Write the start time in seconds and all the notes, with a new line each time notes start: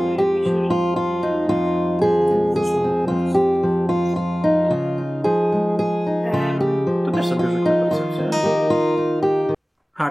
Already playing: F2 F3 C4 F4
0.18 G4
0.45 F3
0.70 F4
0.96 F4
1.23 D#4
1.49 F2 F4
2.02 F3 G#4
2.31 G#3
2.56 G#4
2.84 C4
3.08 F2 F4
3.35 G4
3.63 F3
3.89 F4
4.16 F4
4.44 D#4
4.70 C#3 F4
4.98 D#4
5.24 F3 G#4
5.52 G#3
5.79 G#4
6.07 D#4
6.33 C#3 F4
6.60 G4
6.87 F3
7.13 F4
7.39 F4
7.65 D#4
7.91 D#3 F4
8.18 C4
8.32 D#4
8.43 A#3 G4
8.70 F4
8.97 D#4
9.23 G4
9.49 D#3